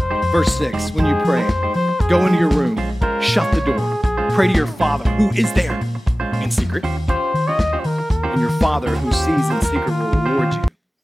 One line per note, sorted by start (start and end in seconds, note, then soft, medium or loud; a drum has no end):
0.00 0.13 F1 medium
0.00 0.74 C5 medium
0.11 0.21 G#3 medium
0.11 0.22 D#4 medium
0.11 0.22 G4 medium
0.11 0.23 C5 medium
0.22 0.31 F2 medium
0.22 muted clean electric guitar stroke soft
0.22 open hi-hat medium
0.36 0.43 F2 medium
0.36 muted clean electric guitar stroke soft
0.47 0.63 C2 medium
0.47 muted clean electric guitar stroke soft
0.47 kick loud
0.47 snare loud
0.47 closed hi-hat medium
0.61 muted clean electric guitar stroke soft
0.73 0.89 E1 medium
0.73 0.88 G#3 medium
0.73 0.87 D#4 medium
0.73 0.86 G4 medium
0.73 0.86 C5 medium
0.73 open hi-hat medium
0.87 muted clean electric guitar stroke soft
0.98 1.14 F2 loud
0.98 1.22 G#3 medium
0.98 1.22 D#4 medium
0.98 1.22 G4 loud
0.98 1.41 G#4 medium
0.98 1.23 C5 medium
0.98 kick loud
0.98 closed hi-hat medium
1.24 1.40 F3 medium
1.24 open hi-hat medium
1.37 1.48 G#3 medium
1.37 1.48 D#4 soft
1.37 1.48 G4 medium
1.37 1.48 C5 medium
1.37 1.75 C5 medium
1.49 1.65 F2 loud
1.49 muted clean electric guitar stroke soft
1.49 kick loud
1.49 snare loud
1.49 closed hi-hat medium
1.63 1.74 G#3 medium
1.63 1.74 D#4 medium
1.63 1.75 G4 medium
1.63 1.75 C5 medium
1.74 1.91 F3 loud
1.74 2.02 C5 loud
1.74 muted clean electric guitar stroke soft
1.74 open hi-hat medium
1.88 muted clean electric guitar stroke medium
2.00 2.16 F2 loud
2.00 2.77 G#4 medium
2.00 muted clean electric guitar stroke soft
2.00 kick loud
2.00 closed hi-hat medium
2.14 2.24 G#3 medium
2.14 2.25 D#4 medium
2.14 2.25 G4 medium
2.14 2.26 C5 medium
2.25 2.34 F3 medium
2.25 2.37 G#3 medium
2.25 2.38 D#4 medium
2.25 2.38 G4 medium
2.25 2.37 C5 medium
2.25 open hi-hat medium
2.39 2.47 F3 medium
2.39 muted clean electric guitar stroke soft
2.51 2.67 F3 medium
2.51 muted clean electric guitar stroke soft
2.51 kick loud
2.51 snare loud
2.51 closed hi-hat medium
2.65 muted clean electric guitar stroke soft
2.65 snare soft
2.77 3.09 A#1 medium
2.77 2.91 G#3 medium
2.77 2.90 C#4 medium
2.77 2.90 F4 medium
2.77 2.89 C5 medium
2.77 open hi-hat medium
2.90 muted clean electric guitar stroke soft
3.02 3.25 G#3 medium
3.02 3.26 C#4 medium
3.02 3.26 F4 medium
3.02 3.42 A#4 loud
3.02 3.26 C5 medium
3.02 kick loud
3.02 closed hi-hat medium
3.28 3.44 A#2 medium
3.28 open hi-hat medium
3.40 3.52 G#3 soft
3.40 3.52 C#4 soft
3.40 3.52 F4 medium
3.40 3.79 C#5 medium
3.40 3.51 C#5 medium
3.52 3.69 A#1 loud
3.52 kick loud
3.52 snare loud
3.52 closed hi-hat medium
3.67 3.77 G#3 medium
3.67 3.78 C#4 medium
3.67 3.78 F4 medium
3.67 3.79 C5 medium
3.78 3.94 A#2 loud
3.78 4.02 G#4 medium
3.78 open hi-hat medium
3.92 muted clean electric guitar stroke medium
4.03 4.20 A#1 loud
4.03 4.75 G#4 medium
4.03 muted clean electric guitar stroke soft
4.03 kick loud
4.03 closed hi-hat medium
4.17 4.29 G#3 medium
4.17 4.29 C#4 medium
4.17 4.29 F4 medium
4.17 4.30 C5 medium
4.29 4.37 A#2 loud
4.29 open hi-hat medium
4.42 4.50 A#2 medium
4.42 muted clean electric guitar stroke soft
4.54 4.70 A#2 medium
4.54 muted clean electric guitar stroke soft
4.54 kick loud
4.54 snare loud
4.54 closed hi-hat medium
4.68 muted clean electric guitar stroke soft
4.80 4.96 A1 medium
4.80 4.95 G#3 medium
4.80 4.93 C#4 medium
4.80 4.93 F4 medium
4.80 4.93 C5 medium
4.80 open hi-hat medium
4.94 muted clean electric guitar stroke soft
5.05 5.21 A#1 loud
5.05 5.29 G#3 medium
5.05 5.29 C#4 medium
5.05 5.29 F4 medium
5.05 5.30 C5 medium
5.05 kick loud
5.05 closed hi-hat medium
5.30 5.46 A#2 medium
5.30 muted clean electric guitar stroke soft
5.30 open hi-hat medium
5.44 5.55 G#3 soft
5.44 5.55 C#4 soft
5.44 5.55 F4 medium
5.44 5.54 C5 medium
5.56 5.72 A#1 loud
5.56 muted clean electric guitar stroke soft
5.56 kick loud
5.56 snare loud
5.56 closed hi-hat medium
5.70 5.80 G#3 medium
5.70 5.81 C#4 medium
5.70 5.81 F4 medium
5.70 5.81 C5 medium
5.81 5.97 A#2 loud
5.81 muted clean electric guitar stroke soft
5.81 open hi-hat medium
5.95 muted clean electric guitar stroke soft
6.06 6.23 A#1 medium
6.06 muted clean electric guitar stroke soft
6.06 kick loud
6.06 closed hi-hat medium
6.20 6.31 G#3 medium
6.20 6.31 C#4 medium
6.20 6.32 F4 medium
6.20 6.32 C5 medium
6.32 6.41 A#2 medium
6.32 6.44 G#3 medium
6.32 6.44 C#4 medium
6.32 6.44 F4 medium
6.32 6.44 C5 medium
6.32 open hi-hat medium
6.45 6.53 A#2 medium
6.45 muted clean electric guitar stroke soft
6.58 6.74 F2 medium
6.58 muted clean electric guitar stroke soft
6.58 kick loud
6.58 snare loud
6.58 closed hi-hat medium
6.72 muted clean electric guitar stroke soft
6.72 snare soft
6.83 7.15 D#2 medium
6.83 6.98 C#4 medium
6.83 6.97 F4 medium
6.83 6.97 G4 medium
6.83 6.96 C5 medium
6.83 open hi-hat medium
6.97 muted clean electric guitar stroke soft
7.08 7.32 C#4 medium
7.08 7.32 F4 medium
7.08 7.32 G4 loud
7.08 7.49 C5 loud
7.08 7.33 C5 medium
7.08 kick loud
7.08 closed hi-hat medium
7.34 7.50 D#3 medium
7.34 open hi-hat medium
7.48 7.58 C#4 soft
7.48 7.58 F4 medium
7.48 7.58 G4 medium
7.48 7.58 C#5 medium
7.48 7.81 D#5 loud
7.59 7.75 D#2 medium
7.59 muted clean electric guitar stroke soft
7.59 kick loud
7.59 snare loud
7.59 closed hi-hat medium
7.73 7.84 C#4 medium
7.73 7.84 F4 medium
7.73 7.85 G4 medium
7.73 7.85 C5 medium
7.80 7.88 C5 medium
7.84 8.01 D#3 medium
7.84 8.11 A#4 medium
7.84 open hi-hat medium
7.98 muted clean electric guitar stroke soft
8.10 8.26 D#2 medium
8.10 8.83 A#4 medium
8.10 muted clean electric guitar stroke soft
8.10 kick loud
8.10 closed hi-hat medium
8.23 8.34 C#4 medium
8.23 8.35 F4 medium
8.23 8.35 G4 medium
8.23 8.35 C5 medium
8.36 8.44 D#3 medium
8.36 muted clean electric guitar stroke soft
8.36 open hi-hat medium
8.49 8.56 D#3 loud
8.49 muted clean electric guitar stroke soft
8.61 8.77 D#2 medium
8.61 muted clean electric guitar stroke soft
8.61 kick loud
8.61 snare loud
8.61 closed hi-hat medium
8.74 muted clean electric guitar stroke soft
8.86 9.02 D2 medium
8.86 9.06 C#4 medium
8.86 9.00 F4 medium
8.86 8.99 G4 medium
8.86 8.99 C5 medium
8.86 open hi-hat medium
9.00 muted clean electric guitar stroke soft
9.06 9.14 G#4 medium
9.11 9.27 D#2 loud
9.11 9.35 C#4 medium
9.11 9.35 F4 medium
9.11 9.54 G4 loud
9.11 9.36 G4 medium
9.11 9.36 C5 loud
9.11 kick loud
9.11 closed hi-hat medium
9.37 9.53 D#3 medium
9.37 muted clean electric guitar stroke soft
9.37 open hi-hat medium
9.50 9.61 C#4 medium
9.50 9.61 F4 medium
9.50 9.61 G4 medium
9.50 9.63 A#4 medium
9.50 9.61 C5 medium
9.62 9.78 D#2 loud
9.62 9.91 A#4 loud
9.62 kick loud
9.62 snare loud
9.62 closed hi-hat medium
9.76 9.86 C#4 medium
9.76 9.87 F4 medium
9.76 9.87 G4 medium
9.76 9.87 C5 medium
9.87 10.03 D#3 medium
9.87 10.68 F4 medium
9.87 muted clean electric guitar stroke soft
9.87 open hi-hat medium
10.01 muted clean electric guitar stroke soft
10.12 10.29 D#3 medium
10.12 muted clean electric guitar stroke soft
10.12 kick loud
10.12 high tom medium
10.26 10.36 C#4 medium
10.26 10.37 F4 medium
10.26 10.38 G4 medium
10.26 10.38 C5 medium
10.26 high tom soft
10.38 10.54 D#3 medium
10.38 10.50 C#4 medium
10.38 10.50 F4 medium
10.38 10.50 G4 medium
10.38 10.50 C5 medium
10.51 muted clean electric guitar stroke soft
10.51 mid tom medium
10.63 10.68 D#2 medium
10.63 muted clean electric guitar stroke soft
10.63 kick loud
10.63 mid tom medium